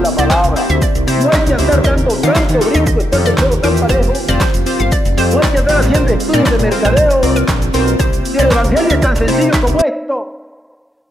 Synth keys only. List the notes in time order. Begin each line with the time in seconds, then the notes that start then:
0.18 C4 E4 G4 C5
0.56 C4 E4 G4 C5
1.07 C4 E4 G4 C5
1.58 C4 E4 G4 C5
1.84 D#4 F4 G4 A#4
2.23 D#4 F4 G4 A#4
2.61 D#4 F4 G4 A4
3.12 D#4 F4 G4 A4
3.64 D#4 F4 G4 C5
3.89 C4 F4 G4 C5
4.28 C4 F4 G4 C5
4.66 C4 F4 G4 C5
5.17 C4 F4 G4 C5
5.69 C4 F4 G4 C5
5.94 C4 F4 A#4 C5
6.34 C4 F4 A#4 D5
6.71 C4 F4 A#4 C5
7.22 C4 F4 A#4 D5
7.74 C4 F4 A#4 C5
7.99 C4 E4 G4 C5
8.39 C4 E4 G4 C5
8.76 C4 E4 G4 A#4
9.28 C4 E4 G4 C5
9.79 C4 E4 G4 C5